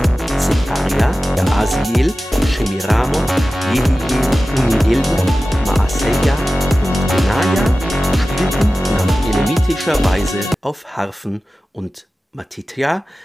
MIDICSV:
0, 0, Header, 1, 8, 480
1, 0, Start_track
1, 0, Tempo, 476190
1, 1004, Time_signature, 4, 2, 24, 8
1, 10626, End_track
2, 0, Start_track
2, 0, Title_t, "Synth bell"
2, 0, Program_c, 0, 98
2, 1484, Note_on_c, 0, 81, 90
2, 1572, Note_off_c, 0, 81, 0
2, 1622, Note_on_c, 0, 81, 77
2, 1687, Note_off_c, 0, 81, 0
2, 1724, Note_on_c, 0, 78, 91
2, 1812, Note_off_c, 0, 78, 0
2, 1861, Note_on_c, 0, 78, 75
2, 1927, Note_off_c, 0, 78, 0
2, 5324, Note_on_c, 0, 81, 92
2, 5412, Note_off_c, 0, 81, 0
2, 5461, Note_on_c, 0, 81, 79
2, 5526, Note_off_c, 0, 81, 0
2, 9162, Note_on_c, 0, 81, 90
2, 9251, Note_off_c, 0, 81, 0
2, 9300, Note_on_c, 0, 81, 80
2, 9366, Note_off_c, 0, 81, 0
2, 9403, Note_on_c, 0, 78, 94
2, 9491, Note_off_c, 0, 78, 0
2, 9540, Note_on_c, 0, 78, 78
2, 9606, Note_off_c, 0, 78, 0
2, 10626, End_track
3, 0, Start_track
3, 0, Title_t, "Ambient pad"
3, 0, Program_c, 1, 92
3, 0, Note_on_c, 1, 54, 83
3, 0, Note_on_c, 1, 61, 79
3, 0, Note_on_c, 1, 73, 76
3, 0, Note_on_c, 1, 78, 86
3, 6750, Note_off_c, 1, 78, 0
3, 6762, Note_on_c, 1, 76, 89
3, 10626, Note_off_c, 1, 54, 0
3, 10626, Note_off_c, 1, 61, 0
3, 10626, Note_off_c, 1, 73, 0
3, 10626, Note_off_c, 1, 76, 0
3, 10626, End_track
4, 0, Start_track
4, 0, Title_t, "String section"
4, 0, Program_c, 2, 48
4, 0, Note_on_c, 2, 66, 99
4, 0, Note_on_c, 2, 73, 102
4, 270, Note_on_c, 2, 78, 94
4, 10626, Note_off_c, 2, 66, 0
4, 10626, Note_off_c, 2, 73, 0
4, 10626, Note_off_c, 2, 78, 0
4, 10626, End_track
5, 0, Start_track
5, 0, Title_t, "FM bass"
5, 0, Program_c, 3, 39
5, 0, Note_on_c, 3, 28, 98
5, 158, Note_off_c, 3, 28, 0
5, 179, Note_on_c, 3, 33, 100
5, 266, Note_off_c, 3, 33, 0
5, 281, Note_on_c, 3, 30, 100
5, 638, Note_off_c, 3, 30, 0
5, 660, Note_on_c, 3, 30, 102
5, 878, Note_off_c, 3, 30, 0
5, 900, Note_on_c, 3, 30, 101
5, 1358, Note_off_c, 3, 30, 0
5, 1722, Note_on_c, 3, 30, 95
5, 1838, Note_off_c, 3, 30, 0
5, 2923, Note_on_c, 3, 30, 97
5, 3279, Note_off_c, 3, 30, 0
5, 3300, Note_on_c, 3, 42, 102
5, 3519, Note_off_c, 3, 42, 0
5, 3540, Note_on_c, 3, 42, 95
5, 3759, Note_off_c, 3, 42, 0
5, 3779, Note_on_c, 3, 28, 102
5, 3998, Note_off_c, 3, 28, 0
5, 4019, Note_on_c, 3, 33, 100
5, 4106, Note_off_c, 3, 33, 0
5, 4122, Note_on_c, 3, 30, 103
5, 4478, Note_off_c, 3, 30, 0
5, 4499, Note_on_c, 3, 30, 97
5, 4718, Note_off_c, 3, 30, 0
5, 4739, Note_on_c, 3, 30, 101
5, 5198, Note_off_c, 3, 30, 0
5, 5563, Note_on_c, 3, 30, 96
5, 5679, Note_off_c, 3, 30, 0
5, 6043, Note_on_c, 3, 30, 100
5, 6399, Note_off_c, 3, 30, 0
5, 6420, Note_on_c, 3, 30, 101
5, 6747, Note_off_c, 3, 30, 0
5, 6763, Note_on_c, 3, 30, 92
5, 7119, Note_off_c, 3, 30, 0
5, 7141, Note_on_c, 3, 42, 100
5, 7359, Note_off_c, 3, 42, 0
5, 7380, Note_on_c, 3, 42, 96
5, 7598, Note_off_c, 3, 42, 0
5, 7620, Note_on_c, 3, 28, 102
5, 7838, Note_off_c, 3, 28, 0
5, 7860, Note_on_c, 3, 33, 97
5, 7947, Note_off_c, 3, 33, 0
5, 7962, Note_on_c, 3, 30, 100
5, 8318, Note_off_c, 3, 30, 0
5, 8339, Note_on_c, 3, 30, 103
5, 8558, Note_off_c, 3, 30, 0
5, 8579, Note_on_c, 3, 30, 99
5, 9038, Note_off_c, 3, 30, 0
5, 9402, Note_on_c, 3, 30, 100
5, 9518, Note_off_c, 3, 30, 0
5, 10626, End_track
6, 0, Start_track
6, 0, Title_t, "Wobble bass"
6, 0, Program_c, 4, 39
6, 1379, Note_on_c, 4, 42, 92
6, 1466, Note_off_c, 4, 42, 0
6, 1483, Note_on_c, 4, 30, 101
6, 1707, Note_off_c, 4, 30, 0
6, 2340, Note_on_c, 4, 30, 103
6, 2558, Note_off_c, 4, 30, 0
6, 2580, Note_on_c, 4, 30, 102
6, 2667, Note_off_c, 4, 30, 0
6, 5220, Note_on_c, 4, 42, 99
6, 5307, Note_off_c, 4, 42, 0
6, 5323, Note_on_c, 4, 30, 98
6, 5547, Note_off_c, 4, 30, 0
6, 5699, Note_on_c, 4, 30, 100
6, 6026, Note_off_c, 4, 30, 0
6, 9059, Note_on_c, 4, 42, 97
6, 9146, Note_off_c, 4, 42, 0
6, 9163, Note_on_c, 4, 30, 106
6, 9387, Note_off_c, 4, 30, 0
6, 10020, Note_on_c, 4, 30, 100
6, 10238, Note_off_c, 4, 30, 0
6, 10260, Note_on_c, 4, 30, 97
6, 10346, Note_off_c, 4, 30, 0
6, 10626, End_track
7, 0, Start_track
7, 0, Title_t, "Impact"
7, 0, Program_c, 5, 103
7, 0, Note_on_c, 5, 60, 74
7, 1003, Note_off_c, 5, 60, 0
7, 10626, End_track
8, 0, Start_track
8, 0, Title_t, "Drums"
8, 42, Note_on_c, 9, 42, 89
8, 43, Note_on_c, 9, 36, 127
8, 45, Note_on_c, 9, 69, 59
8, 142, Note_off_c, 9, 42, 0
8, 144, Note_off_c, 9, 36, 0
8, 146, Note_off_c, 9, 69, 0
8, 183, Note_on_c, 9, 69, 35
8, 281, Note_on_c, 9, 46, 109
8, 284, Note_off_c, 9, 69, 0
8, 382, Note_off_c, 9, 46, 0
8, 420, Note_on_c, 9, 42, 41
8, 424, Note_on_c, 9, 69, 70
8, 516, Note_on_c, 9, 38, 123
8, 521, Note_off_c, 9, 42, 0
8, 522, Note_on_c, 9, 42, 84
8, 523, Note_on_c, 9, 36, 121
8, 524, Note_off_c, 9, 69, 0
8, 526, Note_on_c, 9, 69, 56
8, 617, Note_off_c, 9, 38, 0
8, 623, Note_off_c, 9, 42, 0
8, 624, Note_off_c, 9, 36, 0
8, 626, Note_off_c, 9, 69, 0
8, 663, Note_on_c, 9, 69, 34
8, 761, Note_on_c, 9, 46, 106
8, 764, Note_off_c, 9, 69, 0
8, 862, Note_off_c, 9, 46, 0
8, 900, Note_on_c, 9, 42, 40
8, 904, Note_on_c, 9, 69, 65
8, 1001, Note_off_c, 9, 42, 0
8, 1003, Note_on_c, 9, 36, 120
8, 1003, Note_on_c, 9, 42, 82
8, 1004, Note_off_c, 9, 69, 0
8, 1006, Note_on_c, 9, 69, 55
8, 1103, Note_off_c, 9, 42, 0
8, 1104, Note_off_c, 9, 36, 0
8, 1107, Note_off_c, 9, 69, 0
8, 1141, Note_on_c, 9, 42, 39
8, 1144, Note_on_c, 9, 69, 33
8, 1241, Note_off_c, 9, 42, 0
8, 1243, Note_on_c, 9, 46, 113
8, 1245, Note_off_c, 9, 69, 0
8, 1343, Note_off_c, 9, 46, 0
8, 1381, Note_on_c, 9, 42, 39
8, 1385, Note_on_c, 9, 69, 68
8, 1478, Note_on_c, 9, 38, 127
8, 1482, Note_off_c, 9, 42, 0
8, 1483, Note_on_c, 9, 36, 127
8, 1483, Note_on_c, 9, 42, 85
8, 1486, Note_off_c, 9, 69, 0
8, 1487, Note_on_c, 9, 69, 57
8, 1578, Note_off_c, 9, 38, 0
8, 1584, Note_off_c, 9, 36, 0
8, 1584, Note_off_c, 9, 42, 0
8, 1588, Note_off_c, 9, 69, 0
8, 1621, Note_on_c, 9, 42, 54
8, 1625, Note_on_c, 9, 69, 33
8, 1722, Note_off_c, 9, 42, 0
8, 1723, Note_on_c, 9, 46, 108
8, 1726, Note_off_c, 9, 69, 0
8, 1824, Note_off_c, 9, 46, 0
8, 1861, Note_on_c, 9, 42, 57
8, 1865, Note_on_c, 9, 69, 65
8, 1962, Note_off_c, 9, 42, 0
8, 1963, Note_on_c, 9, 36, 126
8, 1964, Note_on_c, 9, 42, 83
8, 1966, Note_off_c, 9, 69, 0
8, 1968, Note_on_c, 9, 69, 57
8, 2064, Note_off_c, 9, 36, 0
8, 2065, Note_off_c, 9, 42, 0
8, 2069, Note_off_c, 9, 69, 0
8, 2102, Note_on_c, 9, 46, 67
8, 2106, Note_on_c, 9, 69, 34
8, 2203, Note_off_c, 9, 46, 0
8, 2203, Note_on_c, 9, 46, 116
8, 2207, Note_off_c, 9, 69, 0
8, 2304, Note_off_c, 9, 46, 0
8, 2336, Note_on_c, 9, 38, 41
8, 2341, Note_on_c, 9, 42, 40
8, 2345, Note_on_c, 9, 69, 67
8, 2437, Note_off_c, 9, 38, 0
8, 2438, Note_on_c, 9, 38, 127
8, 2442, Note_off_c, 9, 42, 0
8, 2443, Note_on_c, 9, 36, 127
8, 2444, Note_on_c, 9, 42, 82
8, 2446, Note_off_c, 9, 69, 0
8, 2448, Note_on_c, 9, 69, 54
8, 2539, Note_off_c, 9, 38, 0
8, 2544, Note_off_c, 9, 36, 0
8, 2545, Note_off_c, 9, 42, 0
8, 2549, Note_off_c, 9, 69, 0
8, 2586, Note_on_c, 9, 69, 33
8, 2684, Note_on_c, 9, 46, 115
8, 2687, Note_off_c, 9, 69, 0
8, 2784, Note_off_c, 9, 46, 0
8, 2822, Note_on_c, 9, 42, 37
8, 2826, Note_on_c, 9, 69, 68
8, 2923, Note_off_c, 9, 42, 0
8, 2923, Note_on_c, 9, 36, 124
8, 2924, Note_on_c, 9, 42, 74
8, 2927, Note_off_c, 9, 69, 0
8, 2928, Note_on_c, 9, 69, 55
8, 3024, Note_off_c, 9, 36, 0
8, 3025, Note_off_c, 9, 42, 0
8, 3029, Note_off_c, 9, 69, 0
8, 3062, Note_on_c, 9, 42, 36
8, 3066, Note_on_c, 9, 69, 34
8, 3163, Note_off_c, 9, 42, 0
8, 3164, Note_on_c, 9, 46, 116
8, 3166, Note_off_c, 9, 69, 0
8, 3265, Note_off_c, 9, 46, 0
8, 3302, Note_on_c, 9, 42, 36
8, 3306, Note_on_c, 9, 69, 67
8, 3399, Note_on_c, 9, 38, 124
8, 3403, Note_off_c, 9, 42, 0
8, 3403, Note_on_c, 9, 36, 127
8, 3404, Note_on_c, 9, 42, 83
8, 3407, Note_off_c, 9, 69, 0
8, 3408, Note_on_c, 9, 69, 57
8, 3500, Note_off_c, 9, 38, 0
8, 3504, Note_off_c, 9, 36, 0
8, 3505, Note_off_c, 9, 42, 0
8, 3509, Note_off_c, 9, 69, 0
8, 3542, Note_on_c, 9, 42, 51
8, 3546, Note_on_c, 9, 69, 31
8, 3642, Note_off_c, 9, 42, 0
8, 3644, Note_on_c, 9, 46, 109
8, 3646, Note_off_c, 9, 69, 0
8, 3745, Note_off_c, 9, 46, 0
8, 3782, Note_on_c, 9, 42, 52
8, 3786, Note_on_c, 9, 69, 68
8, 3883, Note_off_c, 9, 42, 0
8, 3883, Note_on_c, 9, 36, 127
8, 3884, Note_on_c, 9, 42, 84
8, 3886, Note_off_c, 9, 69, 0
8, 3888, Note_on_c, 9, 69, 58
8, 3984, Note_off_c, 9, 36, 0
8, 3985, Note_off_c, 9, 42, 0
8, 3989, Note_off_c, 9, 69, 0
8, 4025, Note_on_c, 9, 69, 32
8, 4124, Note_on_c, 9, 46, 123
8, 4126, Note_off_c, 9, 69, 0
8, 4225, Note_off_c, 9, 46, 0
8, 4261, Note_on_c, 9, 42, 37
8, 4265, Note_on_c, 9, 69, 67
8, 4357, Note_on_c, 9, 38, 123
8, 4362, Note_off_c, 9, 42, 0
8, 4363, Note_on_c, 9, 36, 123
8, 4363, Note_on_c, 9, 42, 82
8, 4366, Note_off_c, 9, 69, 0
8, 4367, Note_on_c, 9, 69, 54
8, 4458, Note_off_c, 9, 38, 0
8, 4464, Note_off_c, 9, 36, 0
8, 4464, Note_off_c, 9, 42, 0
8, 4468, Note_off_c, 9, 69, 0
8, 4504, Note_on_c, 9, 69, 32
8, 4603, Note_on_c, 9, 46, 118
8, 4605, Note_off_c, 9, 69, 0
8, 4703, Note_off_c, 9, 46, 0
8, 4740, Note_on_c, 9, 42, 36
8, 4744, Note_on_c, 9, 69, 65
8, 4841, Note_off_c, 9, 42, 0
8, 4842, Note_on_c, 9, 42, 74
8, 4843, Note_on_c, 9, 36, 127
8, 4845, Note_off_c, 9, 69, 0
8, 4846, Note_on_c, 9, 69, 57
8, 4943, Note_off_c, 9, 42, 0
8, 4944, Note_off_c, 9, 36, 0
8, 4947, Note_off_c, 9, 69, 0
8, 4979, Note_on_c, 9, 42, 39
8, 4983, Note_on_c, 9, 69, 35
8, 5080, Note_off_c, 9, 42, 0
8, 5082, Note_on_c, 9, 46, 115
8, 5084, Note_off_c, 9, 69, 0
8, 5182, Note_off_c, 9, 46, 0
8, 5220, Note_on_c, 9, 42, 35
8, 5223, Note_on_c, 9, 69, 64
8, 5316, Note_on_c, 9, 38, 126
8, 5320, Note_off_c, 9, 42, 0
8, 5322, Note_on_c, 9, 42, 77
8, 5323, Note_on_c, 9, 36, 125
8, 5324, Note_off_c, 9, 69, 0
8, 5326, Note_on_c, 9, 69, 55
8, 5417, Note_off_c, 9, 38, 0
8, 5423, Note_off_c, 9, 42, 0
8, 5424, Note_off_c, 9, 36, 0
8, 5427, Note_off_c, 9, 69, 0
8, 5460, Note_on_c, 9, 42, 48
8, 5463, Note_on_c, 9, 69, 33
8, 5560, Note_off_c, 9, 42, 0
8, 5562, Note_on_c, 9, 46, 107
8, 5563, Note_on_c, 9, 36, 64
8, 5564, Note_off_c, 9, 69, 0
8, 5662, Note_off_c, 9, 46, 0
8, 5664, Note_off_c, 9, 36, 0
8, 5699, Note_on_c, 9, 42, 52
8, 5703, Note_on_c, 9, 69, 66
8, 5800, Note_off_c, 9, 42, 0
8, 5802, Note_on_c, 9, 42, 77
8, 5803, Note_on_c, 9, 36, 127
8, 5804, Note_off_c, 9, 69, 0
8, 5806, Note_on_c, 9, 69, 57
8, 5903, Note_off_c, 9, 42, 0
8, 5904, Note_off_c, 9, 36, 0
8, 5907, Note_off_c, 9, 69, 0
8, 5940, Note_on_c, 9, 46, 72
8, 5943, Note_on_c, 9, 69, 35
8, 6040, Note_off_c, 9, 46, 0
8, 6041, Note_on_c, 9, 46, 124
8, 6044, Note_off_c, 9, 69, 0
8, 6142, Note_off_c, 9, 46, 0
8, 6174, Note_on_c, 9, 38, 37
8, 6179, Note_on_c, 9, 42, 38
8, 6183, Note_on_c, 9, 69, 70
8, 6274, Note_off_c, 9, 38, 0
8, 6277, Note_on_c, 9, 38, 115
8, 6280, Note_off_c, 9, 42, 0
8, 6283, Note_on_c, 9, 36, 122
8, 6283, Note_on_c, 9, 42, 80
8, 6284, Note_off_c, 9, 69, 0
8, 6287, Note_on_c, 9, 69, 56
8, 6378, Note_off_c, 9, 38, 0
8, 6384, Note_off_c, 9, 36, 0
8, 6384, Note_off_c, 9, 42, 0
8, 6387, Note_off_c, 9, 69, 0
8, 6421, Note_on_c, 9, 42, 36
8, 6425, Note_on_c, 9, 69, 33
8, 6522, Note_off_c, 9, 42, 0
8, 6523, Note_on_c, 9, 46, 114
8, 6525, Note_off_c, 9, 69, 0
8, 6624, Note_off_c, 9, 46, 0
8, 6660, Note_on_c, 9, 42, 36
8, 6664, Note_on_c, 9, 69, 70
8, 6761, Note_off_c, 9, 42, 0
8, 6763, Note_on_c, 9, 36, 122
8, 6763, Note_on_c, 9, 42, 74
8, 6765, Note_off_c, 9, 69, 0
8, 6767, Note_on_c, 9, 69, 60
8, 6864, Note_off_c, 9, 36, 0
8, 6864, Note_off_c, 9, 42, 0
8, 6868, Note_off_c, 9, 69, 0
8, 6900, Note_on_c, 9, 42, 37
8, 6904, Note_on_c, 9, 69, 36
8, 7001, Note_off_c, 9, 42, 0
8, 7003, Note_on_c, 9, 46, 112
8, 7005, Note_off_c, 9, 69, 0
8, 7103, Note_off_c, 9, 46, 0
8, 7141, Note_on_c, 9, 42, 36
8, 7145, Note_on_c, 9, 69, 66
8, 7238, Note_on_c, 9, 38, 121
8, 7241, Note_off_c, 9, 42, 0
8, 7243, Note_on_c, 9, 36, 126
8, 7243, Note_on_c, 9, 42, 77
8, 7245, Note_off_c, 9, 69, 0
8, 7247, Note_on_c, 9, 69, 60
8, 7338, Note_off_c, 9, 38, 0
8, 7344, Note_off_c, 9, 36, 0
8, 7344, Note_off_c, 9, 42, 0
8, 7348, Note_off_c, 9, 69, 0
8, 7380, Note_on_c, 9, 42, 51
8, 7384, Note_on_c, 9, 69, 34
8, 7481, Note_off_c, 9, 42, 0
8, 7483, Note_on_c, 9, 46, 107
8, 7485, Note_off_c, 9, 69, 0
8, 7583, Note_off_c, 9, 46, 0
8, 7620, Note_on_c, 9, 42, 52
8, 7624, Note_on_c, 9, 69, 71
8, 7721, Note_off_c, 9, 42, 0
8, 7723, Note_on_c, 9, 36, 120
8, 7723, Note_on_c, 9, 42, 79
8, 7725, Note_off_c, 9, 69, 0
8, 7727, Note_on_c, 9, 69, 63
8, 7824, Note_off_c, 9, 36, 0
8, 7824, Note_off_c, 9, 42, 0
8, 7828, Note_off_c, 9, 69, 0
8, 7864, Note_on_c, 9, 69, 37
8, 7963, Note_on_c, 9, 46, 120
8, 7965, Note_off_c, 9, 69, 0
8, 8064, Note_off_c, 9, 46, 0
8, 8101, Note_on_c, 9, 42, 37
8, 8105, Note_on_c, 9, 69, 73
8, 8197, Note_on_c, 9, 38, 120
8, 8201, Note_off_c, 9, 42, 0
8, 8203, Note_on_c, 9, 36, 124
8, 8203, Note_on_c, 9, 42, 75
8, 8205, Note_off_c, 9, 69, 0
8, 8207, Note_on_c, 9, 69, 57
8, 8298, Note_off_c, 9, 38, 0
8, 8304, Note_off_c, 9, 36, 0
8, 8304, Note_off_c, 9, 42, 0
8, 8308, Note_off_c, 9, 69, 0
8, 8345, Note_on_c, 9, 69, 34
8, 8443, Note_on_c, 9, 46, 108
8, 8445, Note_off_c, 9, 69, 0
8, 8544, Note_off_c, 9, 46, 0
8, 8580, Note_on_c, 9, 42, 36
8, 8584, Note_on_c, 9, 69, 70
8, 8681, Note_off_c, 9, 42, 0
8, 8682, Note_on_c, 9, 42, 77
8, 8683, Note_on_c, 9, 36, 113
8, 8684, Note_off_c, 9, 69, 0
8, 8686, Note_on_c, 9, 69, 62
8, 8783, Note_off_c, 9, 42, 0
8, 8784, Note_off_c, 9, 36, 0
8, 8787, Note_off_c, 9, 69, 0
8, 8819, Note_on_c, 9, 42, 38
8, 8823, Note_on_c, 9, 69, 37
8, 8920, Note_off_c, 9, 42, 0
8, 8922, Note_on_c, 9, 46, 113
8, 8924, Note_off_c, 9, 69, 0
8, 9023, Note_off_c, 9, 46, 0
8, 9060, Note_on_c, 9, 42, 39
8, 9063, Note_on_c, 9, 69, 73
8, 9156, Note_on_c, 9, 38, 114
8, 9160, Note_off_c, 9, 42, 0
8, 9162, Note_on_c, 9, 42, 83
8, 9163, Note_on_c, 9, 36, 119
8, 9164, Note_off_c, 9, 69, 0
8, 9166, Note_on_c, 9, 69, 63
8, 9257, Note_off_c, 9, 38, 0
8, 9263, Note_off_c, 9, 36, 0
8, 9263, Note_off_c, 9, 42, 0
8, 9267, Note_off_c, 9, 69, 0
8, 9299, Note_on_c, 9, 42, 51
8, 9303, Note_on_c, 9, 69, 37
8, 9400, Note_off_c, 9, 42, 0
8, 9402, Note_on_c, 9, 46, 102
8, 9404, Note_off_c, 9, 69, 0
8, 9503, Note_off_c, 9, 46, 0
8, 9540, Note_on_c, 9, 42, 53
8, 9544, Note_on_c, 9, 69, 69
8, 9641, Note_off_c, 9, 42, 0
8, 9642, Note_on_c, 9, 42, 86
8, 9643, Note_on_c, 9, 36, 116
8, 9644, Note_off_c, 9, 69, 0
8, 9646, Note_on_c, 9, 69, 62
8, 9743, Note_off_c, 9, 36, 0
8, 9743, Note_off_c, 9, 42, 0
8, 9747, Note_off_c, 9, 69, 0
8, 9780, Note_on_c, 9, 46, 65
8, 9784, Note_on_c, 9, 69, 36
8, 9881, Note_off_c, 9, 46, 0
8, 9883, Note_on_c, 9, 46, 110
8, 9884, Note_off_c, 9, 69, 0
8, 9983, Note_off_c, 9, 46, 0
8, 10014, Note_on_c, 9, 38, 37
8, 10020, Note_on_c, 9, 42, 39
8, 10024, Note_on_c, 9, 69, 78
8, 10115, Note_off_c, 9, 38, 0
8, 10117, Note_on_c, 9, 38, 110
8, 10121, Note_off_c, 9, 42, 0
8, 10123, Note_on_c, 9, 36, 116
8, 10123, Note_on_c, 9, 42, 82
8, 10125, Note_off_c, 9, 69, 0
8, 10127, Note_on_c, 9, 69, 60
8, 10218, Note_off_c, 9, 38, 0
8, 10224, Note_off_c, 9, 36, 0
8, 10224, Note_off_c, 9, 42, 0
8, 10227, Note_off_c, 9, 69, 0
8, 10264, Note_on_c, 9, 69, 36
8, 10362, Note_on_c, 9, 46, 101
8, 10365, Note_off_c, 9, 69, 0
8, 10463, Note_off_c, 9, 46, 0
8, 10500, Note_on_c, 9, 42, 37
8, 10504, Note_on_c, 9, 69, 68
8, 10601, Note_off_c, 9, 42, 0
8, 10605, Note_off_c, 9, 69, 0
8, 10626, End_track
0, 0, End_of_file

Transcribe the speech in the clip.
Secharia, Jaasiel, Shemiramot, Jehiel, Uni-Eliab, Maaseja und Benaja spielten nach elemitischer Weise auf Harfen und Matitja